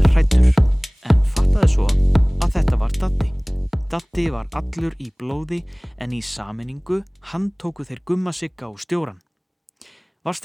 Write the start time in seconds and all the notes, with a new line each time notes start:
Already playing: F#1
0.05 kick
0.31 B1, closed hi-hat
0.58 F#1, kick
0.84 closed hi-hat
1.10 kick
1.36 F#1, closed hi-hat
1.63 F#1, kick
1.89 closed hi-hat
2.15 kick
2.42 closed hi-hat
2.56 F#1
2.68 kick
2.94 closed hi-hat
3.21 kick
3.47 F#1, closed hi-hat
3.73 kick
4.00 closed hi-hat
4.13 F#1
4.26 kick
4.52 B1, closed hi-hat
4.78 F#1, kick
5.05 closed hi-hat
5.31 kick
5.57 F#1, closed hi-hat
5.84 F#1, kick
6.10 closed hi-hat
6.36 kick
6.63 closed hi-hat
6.77 F#1
6.89 kick
7.15 closed hi-hat
7.42 kick
7.68 F#1, closed hi-hat
7.94 kick
8.21 closed hi-hat
8.35 F#1
8.47 A1, kick
8.61 C#2
8.73 closed hi-hat